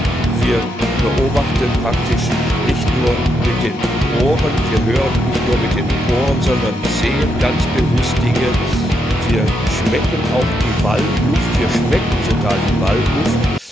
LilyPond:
<<
  \new Staff \with { instrumentName = "String section" } { \time 4/4 \key ees \minor \tempo 4 = 159 << { <ees bes ges'>1~ | <ees bes ges'>1~ | <ees bes ges'>1~ | <ees bes ges'>1~ |
<ees bes ges'>1~ | <ees bes ges'>1~ | <ees bes ges'>4. <e b e''>4 <ees bes>4. | <ees bes ges'>1~ |
<ees bes ges'>1 | } \\ { f'1~ | f'1~ | f'2 ees'2~ | ees'1~ |
ees'1~ | ees'1~ | ees'4. ges'4 f'4. | f'1~ |
f'1 | } >> }
  \new Staff \with { instrumentName = "Distorted electric guitar" } { \clef bass \time 4/4 \key ees \minor <fes, ces fes>8 <ees, bes,>8 <ces ges ces'>8 r8 <bes, f bes>8 <des aes des'>8 <ees, bes,>8 <ees, bes, ees>8 | <ees, bes, ees>8 <ees, bes,>8 <fes, ces fes>8 <ees, bes,>8 <ees, bes, ees>8 <ges, des ges>8 <ees, bes,>8 <ees, bes, ees>8 | <fes, ces fes>8 <ees, bes,>8 <ces ges ces'>8 r8 <bes, f bes>8 <des aes des'>8 <ees, bes,>8 <ees, bes, ees>8 | <ees, bes, ees>8 <ees, bes,>8 <fes, ces fes>8 <ees, bes,>8 <ees, bes, ees>8 <ges, des ges>8 <ees, bes,>8 <ees, bes, ees>8 |
<fes, ces fes>8 <ees, bes,>8 <ces ges ces'>8 r8 <bes, f bes>8 <des aes des'>8 <ees, bes,>8 <ees, bes, ees>8 | <ees, bes, ees>8 <ees, bes,>8 <fes, ces fes>8 <ees, bes,>8 <ees, bes, ees>8 <ges, des ges>8 <ees, bes,>8 <ees, bes, ees>8 | <fes, ces fes>8 <ees, bes,>8 <ces ges ces'>8 <e, b, e>4 <ees, bes, ees>4 <a, fes a>8 | <ees, bes, ees>8 <ees, bes,>8 <ges, des ges>8 <ees, bes,>8 <bes, f bes>8 <fes, ces fes>8 <ees, bes,>8 <ees, bes, ees>8 |
<fes, ces fes>8 <ees, bes,>8 <ees, bes, ees>8 <ees, bes,>8 <aes, ees aes>8 <ees, bes, ees>8 <ees, bes,>8 <ges, des ges>8 | }
  \new Staff \with { instrumentName = "Distorted electric guitar" } { \clef bass \time 4/4 \key ees \minor <fes, ces fes>8 <ees, bes,>8 <ces ges ces'>8 r8 <bes, f bes>8 <des aes des'>8 <ees, bes,>8 <ees, bes, ees>8 | <ees, bes, ees>8 <ees, bes,>8 <fes, ces fes>8 <ees, bes,>8 <ees, bes, ees>8 <ges, des ges>8 <ees, bes,>8 <ees, bes, ees>8 | <fes, ces fes>8 <ees, bes,>8 <ces ges ces'>8 r8 <bes, f bes>8 <des aes des'>8 <ees, bes,>8 <ees, bes, ees>8 | <ees, bes, ees>8 <ees, bes,>8 <fes, ces fes>8 <ees, bes,>8 <ees, bes, ees>8 <ges, des ges>8 <ees, bes,>8 <ees, bes, ees>8 |
<fes, ces fes>8 <ees, bes,>8 <ces ges ces'>8 r8 <bes, f bes>8 <des aes des'>8 <ees, bes,>8 <ees, bes, ees>8 | <ees, bes, ees>8 <ees, bes,>8 <fes, ces fes>8 <ees, bes,>8 <ees, bes, ees>8 <ges, des ges>8 <ees, bes,>8 <ees, bes, ees>8 | <fes, ces fes>8 <ees, bes,>8 <ces ges ces'>8 <e, b, e>4 <ees, bes, ees>4 <a, fes a>8 | <ees, bes, ees>8 <ees, bes,>8 <ges, des ges>8 <ees, bes,>8 <bes, f bes>8 <fes, ces fes>8 <ees, bes,>8 <ees, bes, ees>8 |
<fes, ces fes>8 <ees, bes,>8 <ees, bes, ees>8 <ees, bes,>8 <aes, ees aes>8 <ees, bes, ees>8 <ees, bes,>8 <ges, des ges>8 | }
  \new Staff \with { instrumentName = "Picked electric bass" } { \clef bass \time 4/4 \key ees \minor fes,,8 ees,,8 ces,8 r8 bes,,8 des,8 ees,,8 ees,,8 | ees,,8 ees,,8 fes,,8 ees,,8 ees,,8 ges,,8 ees,,8 ees,,8 | fes,,8 ees,,8 ces,8 r8 bes,,8 des,8 ees,,8 ees,,8 | ees,,8 ees,,8 fes,,8 ees,,8 ees,,8 ges,,8 ees,,8 ees,,8 |
fes,,8 ees,,8 ces,8 r8 bes,,8 des,8 ees,,8 ees,,8 | ees,,8 ees,,8 fes,,8 ees,,8 ees,,8 ges,,8 ees,,8 ees,,8 | fes,,8 ees,,8 ces,8 e,,4 ees,,4 a,,8 | ees,,8 ees,,8 ges,,8 ees,,8 bes,,8 fes,,8 ees,,8 ees,,8 |
fes,,8 ees,,8 ees,,8 ees,,8 aes,,8 ees,,8 ees,,8 ges,,8 | }
  \new DrumStaff \with { instrumentName = "Drums" } \drummode { \time 4/4 <cymc bd>8 <cymc bd>8 <cymc bd>8 cymc8 <cymc sn>8 <cymc bd>8 <cymc bd>8 <cymc bd>8 | <cymc bd>8 <cymc bd>8 <cymc bd>8 <cymc bd>8 <cymc sn>8 <cymc bd>8 <cymc bd>8 <cymc bd>8 | <cymc bd>8 <cymc bd>8 <cymc bd>8 cymc8 <cymc sn>8 <cymc bd>8 <cymc bd>8 <cymc bd>8 | <cymc bd>8 <cymc bd>8 <cymc bd>8 <cymc bd>8 <cymc sn>8 <cymc bd>8 <cymc bd>8 <cymc bd>8 |
<cymc bd>8 <cymc bd>8 <cymc bd>8 cymc8 <cymc sn>8 <cymc bd>8 <cymc bd>8 <cymc bd>8 | <cymc bd>8 <cymc bd>8 <cymc bd>8 <cymc bd>8 <cymc sn>8 <cymc bd>8 <cymc bd>8 <cymc bd>8 | <cymc bd>8 <cymc bd>8 <cymc bd>8 <cymc bd>8 <cymc sn>8 <cymc bd>8 sn8 tomfh8 | <cymc bd>8 <cymc bd>8 <cymc sn>8 <cymc bd>8 <cymc bd>8 <cymc bd>8 <cymc sn>8 <cymc bd>8 |
<cymc bd>8 <cymc bd>8 <cymc sn>8 <cymc bd>8 <cymc bd>8 <cymc bd>8 <cymc sn>8 <cymc bd>8 | }
>>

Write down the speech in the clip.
wir beobachten praktisch nicht nur mit den Ohren, wir hören nicht nur mit den Ohren, sondern sehen ganz bewusst Dinge. Wir schmecken auch die Wallluft, wir schmecken sogar die Wallluft,